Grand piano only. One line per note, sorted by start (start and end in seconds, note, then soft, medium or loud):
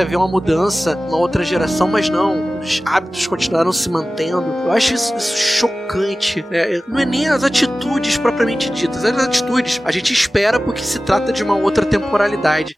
0.00 1.55 C2 soft
0.00 1.54 C3 soft
0.00 1.60 D#3 soft
0.00 1.56 F#3 soft
0.00 1.59 A#3 soft
1.56 3.35 F2 soft
1.56 3.35 C3 soft
1.56 3.36 F#3 soft
1.56 3.36 A3 soft
1.56 3.36 D#4 medium
2.46 2.88 C5 soft
2.70 3.07 A4 soft
2.91 3.19 F#4 soft
3.13 3.44 F4 soft
3.31 6.90 A#2 soft
3.31 6.91 F3 soft
3.36 4.82 G#3 soft
3.36 6.94 C4 soft
3.42 6.95 C#3 soft
4.83 6.92 G#3 soft
4.83 6.93 A#3 soft
4.83 6.93 C#4 soft
6.91 10.48 D2 soft
6.91 8.39 D3 soft
6.91 10.49 F#3 soft
6.91 8.42 B3 soft
6.96 10.50 C3 soft
6.96 10.51 E4 soft
8.41 10.49 D3 soft
8.41 10.49 E3 soft
8.41 10.49 A3 soft
8.41 10.50 B3 soft
8.41 10.50 D4 soft
10.51 12.68 C#2 soft
10.51 12.68 C#3 soft
10.51 12.68 F3 soft
10.51 12.68 D#4 medium
10.51 12.68 C5 soft
12.28 12.68 D#3 soft
12.28 12.68 G#3 soft
12.28 12.68 C4 soft
12.28 12.68 F4 soft